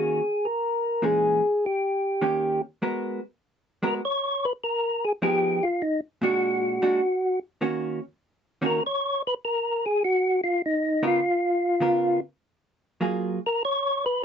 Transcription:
0.00 0.19 D#3 medium
0.00 0.20 A#3 medium
0.00 0.20 C#4 medium
0.00 0.20 F#4 medium
0.00 0.47 G#4 medium
0.45 1.05 A#4 medium
1.02 1.39 A#2 soft
1.02 1.40 E3 medium
1.02 1.40 G#3 medium
1.02 1.40 C#4 medium
1.02 1.65 G#4 medium
1.66 2.62 G4 medium
2.21 2.59 D#3 medium
2.21 2.59 A#3 medium
2.21 2.59 C#4 medium
2.21 2.60 G4 medium
2.82 3.19 G#3 medium
2.82 3.20 B3 medium
2.82 3.20 F#4 medium
2.82 3.20 A#4 medium
3.83 4.00 G#3 medium
3.83 4.00 B3 medium
3.83 4.00 F#4 medium
3.83 4.00 A#4 medium
3.87 3.95 A#4 medium
4.05 4.46 C#5 loud
4.45 4.53 B4 medium
4.64 5.05 A#4 medium
5.04 5.13 G#4 medium
5.22 5.59 F3 medium
5.22 5.59 B3 medium
5.22 5.59 D#4 medium
5.22 5.65 G4 medium
5.22 5.60 G#4 medium
5.63 5.82 F4 medium
5.82 6.01 D#4 medium
6.22 6.78 A#2 medium
6.22 6.79 G#3 medium
6.22 6.79 D4 medium
6.22 6.79 F#4 medium
6.22 7.39 F#4 medium
6.82 6.99 A#2 medium
6.82 6.99 G#3 medium
6.82 7.00 D4 medium
6.82 7.00 F#4 medium
7.61 7.98 D#3 medium
7.61 7.99 A#3 medium
7.61 7.99 C#4 medium
7.61 7.99 F#4 medium
8.62 8.79 D#3 medium
8.62 8.79 A#3 medium
8.62 8.79 C#4 medium
8.62 8.80 F#4 medium
8.66 8.83 A#4 medium
8.86 9.22 C#5 loud
9.27 9.34 B4 loud
9.45 9.85 A#4 medium
9.86 10.03 G#4 medium
10.04 10.41 F#4 loud
10.44 10.62 F4 medium
10.66 11.06 D#4 medium
11.03 11.19 C#3 medium
11.03 11.19 B3 medium
11.03 11.19 F4 medium
11.03 11.20 A#4 medium
11.07 12.20 F4 medium
11.80 12.18 C#3 medium
11.80 12.18 B3 medium
11.80 12.18 F4 medium
11.80 12.18 A#4 medium
13.01 13.37 F#3 medium
13.01 13.38 A#3 medium
13.01 13.38 F4 medium
13.01 13.38 G#4 medium
13.46 13.63 A#4 medium
13.65 14.05 C#5 loud
14.06 14.22 B4 loud

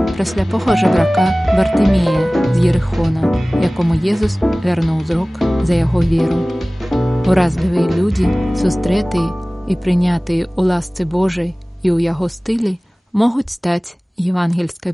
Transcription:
0.07 0.36 E2 medium
0.07 kick soft
0.07 hi-hat pedal medium
0.07 ride medium
0.26 snare medium
0.26 ride medium
0.37 0.66 F#2 medium
0.37 kick soft
0.37 ride medium
0.49 snare soft
0.58 snare soft
0.67 0.96 A2 loud
0.67 0.85 F#5 loud
0.67 kick soft
0.67 hi-hat pedal medium
0.67 ride medium
0.84 0.95 F#3 medium
0.84 0.95 A3 medium
0.84 0.95 B3 medium
0.84 0.95 D4 medium
0.84 0.97 E5 loud
0.84 snare soft
0.84 ride soft
0.96 1.25 G2 medium
0.96 1.17 D5 loud
0.96 kick soft
0.96 ride medium
1.14 1.44 F#5 loud
1.14 ride medium
1.26 1.54 E2 medium
1.26 kick soft
1.26 hi-hat pedal medium
1.26 ride medium
1.44 1.84 E5 loud
1.44 kick medium
1.44 crash medium
1.55 1.84 D2 medium
1.73 1.84 F#3 medium
1.73 1.84 A3 medium
1.73 1.84 B3 medium
1.73 1.84 D4 medium
1.85 2.02 C2 loud
1.85 1.93 D5 medium
1.85 kick soft
1.85 hi-hat pedal medium
1.85 ride medium
1.96 snare soft
2.03 2.16 C5 medium
2.03 muted upright bass stroke soft
2.03 snare soft
2.03 ride soft
2.14 2.43 C#2 medium
2.14 2.71 B4 medium
2.14 kick soft
2.14 ride medium
2.32 2.44 E3 medium
2.32 2.44 G3 medium
2.32 2.44 B3 medium
2.32 2.44 C#4 medium
2.32 snare soft
2.44 2.73 B1 loud
2.44 kick soft
2.44 hi-hat pedal medium
2.44 ride medium
2.62 ride medium
2.73 3.03 F#1 medium
2.73 kick soft
2.73 ride medium
2.92 snare medium
3.03 3.32 A#1 medium
3.03 floor tom medium
3.03 hi-hat pedal medium
3.22 3.32 F#3 medium
3.22 3.33 A3 medium
3.22 3.32 B3 medium
3.22 3.32 D4 medium
3.22 floor tom medium
3.33 3.62 B1 medium
3.33 kick medium
3.33 crash medium
3.52 3.62 F#3 medium
3.52 3.62 A3 medium
3.52 3.62 B3 soft
3.52 3.62 D4 medium
3.63 3.92 D2 medium
3.63 hi-hat pedal medium
3.63 ride medium
3.81 ride medium
3.93 4.21 A2 medium
3.93 kick soft
4.12 snare soft
4.22 4.51 G2 medium
4.22 kick soft
4.22 hi-hat pedal medium
4.22 ride medium
4.41 4.51 A3 medium
4.41 4.51 B3 medium
4.41 4.52 D4 medium
4.41 4.52 E4 medium
4.41 kick soft
4.52 4.81 F#2 medium
4.52 ride medium
4.82 5.11 E2 medium
4.82 kick soft
4.82 hi-hat pedal soft
4.82 ride medium
5.00 ride soft
5.11 5.40 D2 medium
5.11 kick soft
5.11 ride medium
5.41 5.70 C2 medium
5.41 5.57 A3 medium
5.41 5.58 C4 medium
5.41 5.57 E4 medium
5.41 5.58 G4 medium
5.41 kick soft
5.41 hi-hat pedal soft
5.41 ride medium
5.60 ride soft
5.71 6.00 B1 medium
5.71 kick soft
5.71 ride medium
6.01 6.18 F#1 medium
6.01 kick soft
6.01 hi-hat pedal medium
6.01 ride medium
6.18 6.58 B3 medium
6.18 6.58 C4 soft
6.18 6.59 E4 soft
6.18 6.59 G4 medium
6.18 muted upright bass stroke soft
6.18 ride soft
6.31 6.60 A1 medium
6.31 kick soft
6.31 ride medium
6.50 ride soft
6.61 6.91 G1 medium
6.61 kick soft
6.61 hi-hat pedal medium
6.61 ride medium
6.80 snare soft
6.80 ride soft
6.91 7.23 B1 medium
6.91 7.39 B3 medium
6.91 7.39 D4 medium
6.91 7.39 F#4 soft
6.91 7.40 A4 medium
6.91 kick soft
6.91 ride medium
7.24 7.55 C2 medium
7.24 kick soft
7.24 hi-hat pedal medium
7.24 ride medium
7.56 7.75 D2 medium
7.56 snare soft
7.76 7.88 C4 medium
7.76 7.88 E4 soft
7.76 7.88 G4 soft
7.76 7.88 A4 medium
7.76 muted upright bass stroke soft
7.76 high tom medium
7.89 8.23 F#2 medium
7.89 snare medium
7.89 hi-hat pedal medium
8.11 kick medium
8.11 crash medium
8.23 12.50 G1 medium
8.23 12.54 G2 soft
8.23 12.55 F#3 medium
8.23 12.55 A3 soft
8.23 12.56 B3 medium
8.60 12.51 D4 soft
8.68 12.55 F#4 soft
8.76 12.59 A4 soft
8.85 12.64 D5 soft
8.94 12.69 F#5 soft
9.06 12.74 A5 soft
9.17 12.80 D6 soft

